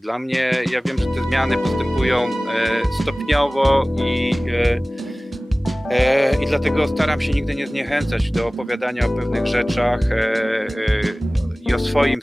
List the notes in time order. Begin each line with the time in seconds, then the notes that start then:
0.33 snare
0.52 snare
0.66 snare
0.85 snare
0.96 E1 G3 B3 D4 E4 B4 B5, kick, closed hi-hat, muted conga
1.17 closed hi-hat
1.31 closed hi-hat
1.49 G3 B3 D4 E4 B4, closed hi-hat
1.63 E1 G3 B3 D4 E4, snare, closed hi-hat, high conga
1.67 A4
1.84 closed hi-hat
1.98 F1, kick, closed hi-hat, low conga
2.18 closed hi-hat
2.32 closed hi-hat, muted conga
2.65 muted fingered electric bass stroke, closed hi-hat, muted conga
2.84 G1, kick, closed hi-hat
2.98 snare, closed hi-hat, high conga
3.17 high conga
3.32 kick, closed hi-hat
3.51 closed hi-hat
3.63 E1 G3 B3 D4 E4 B4, kick, closed hi-hat, muted conga
3.84 closed hi-hat
3.97 G3 B3 D4 E4, closed hi-hat
4.01 B4
4.16 closed hi-hat
4.32 E1, snare, closed hi-hat, high conga
4.65 F1, kick, closed hi-hat
4.85 closed hi-hat
4.98 closed hi-hat, muted conga
5.18 closed hi-hat
5.32 muted fingered electric bass stroke, closed hi-hat, muted conga
5.51 G1, kick, closed hi-hat
5.65 E5 A5, snare, closed hi-hat, high conga
5.85 D5 G5, high conga
5.99 B4 E5, kick, snare, closed hi-hat
6.18 A4 D5, closed hi-hat
6.31 E1 G#3 C4 D4 E4 B4, kick, closed hi-hat, muted conga
6.53 closed hi-hat
6.65 G#3 C4 D4 E4 B4, closed hi-hat
6.84 closed hi-hat
6.99 E1, snare, closed hi-hat, high conga
7.18 closed hi-hat
7.32 G#1, kick, closed hi-hat
7.52 closed hi-hat
7.66 closed hi-hat, muted conga
7.86 muted fingered electric bass stroke, closed hi-hat
8.00 A1, closed hi-hat, muted conga
8.20 kick, closed hi-hat
8.34 snare, closed hi-hat, high conga
8.53 closed hi-hat, high conga
8.69 closed hi-hat
8.88 closed hi-hat
8.99 A1 A3 C4 E4 G4, kick, closed hi-hat
9.03 B4
9.21 closed hi-hat
9.32 A3 C4 E4 G4 D5, closed hi-hat
9.54 closed hi-hat
9.68 A1, snare, closed hi-hat, high conga
10.02 B1, kick, closed hi-hat
10.22 closed hi-hat
10.35 closed hi-hat, muted conga
10.68 muted fingered electric bass stroke, closed hi-hat, muted conga
10.88 C2, kick, closed hi-hat
11.02 muted fingered electric bass stroke, snare, closed hi-hat, high conga
11.21 E2, closed hi-hat, high conga
11.35 kick, closed hi-hat
11.56 closed hi-hat
11.66 G1 A#3 C4 D4 F4, kick, closed hi-hat, muted conga
11.70 A4
11.89 closed hi-hat
12.00 A#3 C4 D4 F4 G4, closed hi-hat